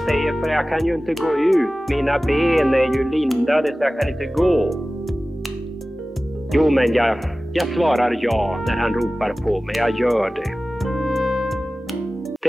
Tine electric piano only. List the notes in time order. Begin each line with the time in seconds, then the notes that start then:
Already playing: A#3 F4 G#4 A#4 C#5
0.07 A#3 D4 F4 G4
0.12 A5
1.13 A#3 D4 F4 G4
1.18 A4
2.21 A#3 C4 D4 E4
2.26 G4
3.29 A#3 C4 D4 E4 A#4
3.85 D5
4.02 E5
4.20 C5
4.37 G#3 C4 D#4 F4
4.41 G4
5.81 C5
5.99 A#4
6.35 G#4
6.49 G#3 C4 D4 F4
6.54 G#4
7.58 G#3 C4 D4 F4
7.63 G4
8.64 G3 A#3 D4 F4
8.69 A5
9.72 G3 A#3 D4 F4
9.77 A4
10.80 G3 C4 D4 D#4
10.85 A#4
11.87 G3 C4 D4 D#4
11.91 F4
12.25 D5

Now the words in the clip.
säger för jag kan ju inte gå ut. Mina ben är ju lindade så jag kan inte gå. Jo, men jag, jag svarar ja när han ropar på mig. Jag gör det. Det